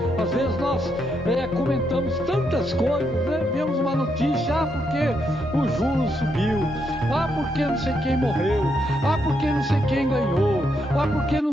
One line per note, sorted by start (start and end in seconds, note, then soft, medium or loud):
0.00 3.91 F1 medium
0.00 0.21 A#4 medium
0.05 0.09 F2 medium
0.19 0.23 F3 medium
0.19 0.72 C5 loud
0.32 0.39 C3 loud
0.46 0.52 F2 medium
0.59 0.63 F3 medium
0.72 0.76 F2 medium
0.72 1.01 C#5 loud
0.86 0.90 F3 medium
0.99 1.06 C3 loud
0.99 1.27 D#5 loud
1.12 1.19 F2 medium
1.25 1.30 F3 medium
1.25 1.54 C5 loud
1.39 1.43 F2 medium
1.52 1.56 F3 medium
1.52 1.81 C#5 medium
1.66 1.73 C3 medium
1.79 1.86 F2 medium
1.79 2.08 C5 loud
1.93 1.97 F3 medium
2.06 2.10 F2 medium
2.06 2.34 C#5 medium
2.20 2.24 F3 medium
2.33 2.40 C3 loud
2.33 2.61 D#5 loud
2.47 2.53 F2 medium
2.60 2.64 F3 medium
2.60 2.88 C#5 loud
2.73 2.77 F2 medium
2.87 2.91 F3 medium
2.87 3.39 C5 loud
3.00 3.07 C3 loud
3.14 3.20 F2 medium
3.27 3.37 F3 medium
3.40 3.47 G#2 medium
3.40 3.69 C5 loud
3.54 3.60 F3 medium
3.67 3.71 F3 medium
3.67 3.95 C#5 loud
3.81 3.84 F3 medium
3.94 8.20 D#1 medium
3.94 3.98 D#3 medium
3.94 4.22 D#5 loud
4.07 4.11 D#2 medium
4.21 4.24 D#3 medium
4.21 5.00 F5 loud
4.34 4.41 A#2 loud
4.47 4.54 D#2 medium
4.61 4.65 D#3 medium
4.74 4.78 D#2 medium
4.88 4.91 D#3 medium
5.01 5.08 A#2 loud
5.01 5.51 D#5 loud
5.14 5.21 D#2 medium
5.28 5.32 D#3 medium
5.41 5.45 D#2 medium
5.54 5.58 D#3 medium
5.54 5.83 D#5 loud
5.68 5.74 A#2 loud
5.81 5.88 D#2 medium
5.81 6.09 F5 loud
5.95 5.99 D#3 medium
6.08 6.12 D#2 medium
6.08 6.34 G5 loud
6.21 6.25 D#3 medium
6.34 6.41 A#2 loud
6.34 7.17 G#5 loud
6.48 6.55 D#2 medium
6.61 6.66 D#3 medium
6.75 6.79 D#2 medium
6.88 6.92 D#3 medium
7.02 7.08 A#2 loud
7.15 7.22 D#2 medium
7.15 7.70 G5 loud
7.28 7.32 D#3 medium
7.42 7.46 D#2 medium
7.55 7.59 D#3 medium
7.68 7.75 A#2 medium
7.68 7.97 F5 loud
7.82 7.89 D#2 medium
7.95 7.99 D#3 medium
7.95 8.22 G5 loud
8.09 8.13 D#2 medium
8.22 11.40 C#2 medium
8.22 8.26 C#3 medium
8.22 8.47 G#5 loud
8.35 8.42 G#2 loud
8.49 8.56 C#2 medium
8.49 9.32 A#5 loud
8.62 8.66 C#3 medium
8.76 8.80 C#2 medium
8.89 8.93 C#3 medium
9.02 9.09 G#2 loud
9.16 9.23 C#2 medium
9.29 9.33 C#3 medium
9.29 9.85 G#5 loud
9.43 9.47 C#2 medium
9.56 9.60 C#3 medium
9.70 9.76 G#2 loud
9.83 9.90 C#2 medium
9.83 10.12 C5 loud
9.96 10.00 C#3 medium
10.10 10.14 C#2 medium
10.10 10.36 C#5 medium
10.23 10.27 C#3 medium
10.37 10.43 G#2 medium
10.37 10.85 D#5 loud
10.50 10.57 C#2 medium
10.63 10.67 C#3 medium
10.77 10.81 C#2 medium
10.83 10.92 G5 medium
10.90 10.94 C#3 medium
10.90 11.40 F5 loud
11.04 11.10 G#2 loud
11.17 11.24 C#2 medium
11.30 11.34 C#3 medium